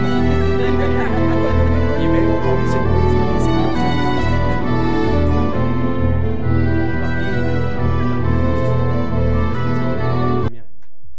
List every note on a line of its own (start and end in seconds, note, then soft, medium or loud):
0.00 0.13 E1 medium
0.00 0.13 E2 medium
0.00 0.88 E2 medium
0.00 0.40 E3 soft
0.00 1.02 G3 soft
0.00 0.39 B3 medium
0.00 0.20 E4 medium
0.00 0.39 E4 soft
0.00 0.97 E4 soft
0.00 0.38 G4 soft
0.00 1.05 G4 medium
0.00 0.14 B4 medium
0.00 1.07 B4 soft
0.00 0.18 F#5 medium
0.00 0.59 E6 medium
0.18 0.57 E1 medium
0.18 0.57 E2 medium
0.18 0.63 G4 medium
0.18 0.43 A4 medium
0.18 0.63 E5 medium
0.40 0.84 E3 soft
0.40 0.84 B3 soft
0.40 0.84 E4 soft
0.40 0.84 G4 soft
0.40 0.65 G4 medium
0.61 1.01 E1 medium
0.61 1.02 E2 medium
0.61 0.83 F#4 medium
0.61 1.07 B4 medium
0.61 1.08 B4 medium
0.61 1.09 D6 soft
0.83 1.06 E3 soft
0.83 1.07 B3 soft
0.83 0.94 E4 medium
0.83 1.05 E4 soft
0.83 1.07 G4 soft
0.89 2.66 E2 soft
0.94 2.70 A3 soft
0.98 2.82 E4 soft
1.03 1.46 E1 medium
1.03 1.46 E2 medium
1.03 1.28 E3 soft
1.03 1.53 E4 medium
1.03 1.28 E4 soft
1.03 1.28 A4 soft
1.03 2.84 C5 soft
1.03 1.72 C5 medium
1.07 1.29 A3 soft
1.07 1.52 E4 medium
1.07 1.51 A4 medium
1.07 1.97 C6 medium
1.29 1.72 E3 soft
1.29 1.72 A3 soft
1.29 1.71 E4 medium
1.29 1.71 A4 soft
1.51 1.91 E1 medium
1.51 1.91 E2 medium
1.51 1.95 C4 medium
1.51 2.42 A4 medium
1.51 1.76 A4 medium
1.72 2.17 E3 soft
1.72 2.16 A3 soft
1.72 2.16 E4 soft
1.72 2.17 A4 soft
1.72 1.98 B4 medium
1.72 1.96 D5 medium
1.96 2.35 E1 medium
1.96 2.35 E2 medium
1.96 2.39 E4 medium
1.96 2.40 C5 medium
1.96 2.41 C5 medium
1.96 3.29 A5 medium
2.17 2.61 E3 soft
2.17 2.61 A3 soft
2.17 2.61 E4 soft
2.17 2.61 A4 soft
2.40 2.80 E1 medium
2.40 2.80 E2 medium
2.40 2.84 G4 medium
2.40 2.56 B4 medium
2.40 2.86 C5 medium
2.56 2.70 A4 medium
2.62 2.84 E3 medium
2.62 2.85 A3 soft
2.62 2.84 E4 soft
2.62 2.84 A4 soft
2.67 3.54 E2 medium
2.67 2.85 C5 medium
2.72 3.69 A3 soft
2.76 3.64 F#4 soft
2.81 3.24 E1 medium
2.81 3.68 D5 soft
2.85 3.24 E2 medium
2.85 3.28 F#4 medium
2.85 3.29 F#4 medium
2.85 3.29 A4 medium
2.85 3.77 D5 medium
3.07 3.51 F#3 medium
3.07 3.51 A3 medium
3.07 3.50 D4 medium
3.07 3.50 F#4 medium
3.29 3.69 E1 medium
3.29 3.69 E2 medium
3.29 3.74 E4 medium
3.29 3.74 F#4 medium
3.29 3.45 D5 medium
3.29 3.73 A5 medium
3.45 3.59 F#5 medium
3.51 3.73 F#3 medium
3.51 3.74 A3 soft
3.51 3.73 D4 medium
3.51 3.73 F#4 soft
3.56 4.44 E2 medium
3.60 4.58 B3 soft
3.60 3.75 G5 medium
3.65 4.53 F#4 soft
3.69 3.97 E4 medium
3.69 4.58 D5 soft
3.73 4.14 E1 medium
3.73 4.14 E2 medium
3.73 3.96 F#3 medium
3.73 3.96 B3 medium
3.73 4.17 D4 medium
3.73 3.96 D4 soft
3.73 3.96 F#4 medium
3.73 4.63 B4 medium
3.73 4.18 F#5 medium
3.73 4.61 B5 medium
3.95 4.40 F#3 medium
3.95 4.41 B3 soft
3.95 4.17 D4 medium
3.95 4.39 D4 medium
3.95 4.39 F#4 medium
4.18 4.58 E1 medium
4.18 4.58 E2 medium
4.18 4.63 B3 medium
4.18 4.63 E4 medium
4.18 4.33 E5 medium
4.34 4.49 D5 medium
4.40 4.63 F#3 medium
4.40 4.63 B3 medium
4.40 4.62 D4 medium
4.40 4.63 F#4 soft
4.45 5.34 E2 medium
4.50 5.38 A3 soft
4.50 4.64 B4 medium
4.54 5.50 F#4 soft
4.59 4.84 F#4 medium
4.59 5.52 D5 soft
4.63 5.02 E1 medium
4.63 5.03 E2 medium
4.63 5.08 E4 medium
4.63 5.29 A4 medium
4.63 5.07 A4 medium
4.63 5.54 D6 medium
4.85 5.29 F#3 medium
4.85 5.29 A3 medium
4.85 5.29 D4 medium
4.85 5.28 F#4 medium
4.85 5.54 F#4 medium
5.07 5.47 E1 medium
5.07 5.48 E2 medium
5.07 5.53 D4 medium
5.07 5.29 D5 medium
5.29 5.53 F#3 soft
5.29 5.52 A3 soft
5.29 5.52 D4 soft
5.29 5.52 F#4 soft
5.29 5.52 B4 medium
5.29 5.55 D5 medium
5.35 6.24 E2 soft
5.39 6.38 A3 soft
5.44 6.40 F4 soft
5.49 5.73 C4 soft
5.49 5.73 F4 soft
5.49 6.20 F4 medium
5.49 6.43 C5 soft
5.49 5.98 C5 medium
5.53 5.93 E1 medium
5.53 5.93 E2 medium
5.53 5.75 A3 soft
5.53 6.21 C4 medium
5.53 6.21 A4 soft
5.53 6.21 C6 soft
5.74 6.20 A3 soft
5.74 6.19 C4 soft
5.74 6.19 F4 soft
5.97 6.37 E1 soft
5.97 6.38 E2 soft
6.21 6.43 A3 soft
6.21 6.42 C4 soft
6.21 6.43 F4 soft
6.25 8.03 E2 soft
6.29 8.17 B3 soft
6.34 8.12 E4 soft
6.38 6.82 E1 soft
6.38 8.16 E5 soft
6.43 6.83 E2 medium
6.43 7.73 E4 soft
6.43 6.84 E4 soft
6.43 6.85 G4 medium
6.43 7.80 B4 soft
6.43 6.64 E6 soft
6.64 7.09 G3 soft
6.64 7.09 B3 soft
6.64 7.08 E4 soft
6.64 7.08 G4 soft
6.64 6.87 G6 soft
6.86 7.27 E1 soft
6.86 7.27 E2 soft
6.86 7.33 G4 medium
6.86 7.02 B4 medium
6.86 7.34 G6 soft
7.03 7.17 E5 medium
7.11 7.54 G3 soft
7.11 7.54 B3 soft
7.11 7.53 E4 soft
7.11 7.52 G4 soft
7.18 7.32 F#5 medium
7.32 7.72 E1 soft
7.32 7.72 E2 soft
7.32 8.22 B3 medium
7.32 7.77 E5 medium
7.32 7.57 F#6 soft
7.53 7.99 G3 soft
7.53 7.99 B3 soft
7.53 7.97 E4 soft
7.53 7.97 G4 soft
7.53 7.79 E6 soft
7.77 8.16 E1 soft
7.77 8.16 E2 soft
7.77 8.21 F#4 soft
7.77 8.02 A4 soft
7.77 8.22 B4 medium
7.77 8.22 D6 soft
7.98 8.21 G3 soft
7.98 8.22 B3 soft
7.98 8.20 E4 soft
7.98 8.21 G4 soft
7.98 8.22 G4 soft
8.04 9.79 E2 soft
8.08 9.84 A3 soft
8.13 9.96 E4 soft
8.17 8.61 E1 soft
8.17 8.43 A4 soft
8.17 9.99 E5 soft
8.21 8.61 E2 medium
8.21 8.44 E3 soft
8.21 8.43 A3 soft
8.21 8.66 C4 soft
8.21 8.43 E4 soft
8.21 8.44 E4 soft
8.21 8.66 A4 soft
8.21 8.88 C5 medium
8.21 9.09 C6 soft
8.44 8.87 E3 soft
8.44 8.87 A3 soft
8.44 8.66 E4 soft
8.44 8.87 E4 soft
8.44 8.88 A4 soft
8.66 9.05 E1 soft
8.66 9.05 E2 soft
8.66 9.10 B3 soft
8.66 9.56 A4 soft
8.88 9.31 E3 soft
8.88 9.31 A3 soft
8.88 9.32 E4 soft
8.88 9.32 A4 soft
8.88 9.11 D5 medium
9.10 9.49 E1 soft
9.10 9.49 E2 medium
9.10 10.41 A3 medium
9.10 9.55 C5 medium
9.10 9.17 C6 soft
9.33 9.76 E3 soft
9.33 9.76 A3 soft
9.33 9.76 E4 soft
9.33 9.77 A4 soft
9.33 9.56 D6 medium
9.54 9.93 E1 medium
9.54 9.94 E2 medium
9.54 9.98 G4 soft
9.54 9.69 B4 medium
9.54 9.99 B4 soft
9.54 9.99 E6 soft
9.68 9.84 A4 medium
9.78 10.48 E2 soft
9.78 9.99 E3 soft
9.78 9.99 A3 soft
9.78 9.99 E4 soft
9.78 9.99 A4 soft
9.83 10.48 A3 soft
9.83 9.98 C5 medium
9.89 10.48 F#4 soft
9.94 10.38 E1 medium
9.94 10.48 D5 soft
9.99 10.38 E2 medium
9.99 10.42 F#4 medium
9.99 10.44 F#4 soft
9.99 10.10 A4 soft
9.99 10.45 D6 soft
10.21 10.48 F#3 soft
10.21 10.48 A3 soft
10.21 10.48 D4 soft
10.21 10.48 F#4 soft
10.21 10.31 D5 medium
10.43 10.48 E1 medium
10.43 10.48 E2 medium
10.43 10.48 C4 medium
10.43 10.48 E4 medium
10.43 10.48 A4 medium
10.43 10.48 C5 medium
10.43 10.48 C6 medium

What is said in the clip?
Para nivelar el golpe. Y veo 11, 11, dicen que 11 millones aproximadamente se gastaron en una, con un partido y luego con otro tanto. Ajá. Entonces, digo, estamos saliendo de una pandemia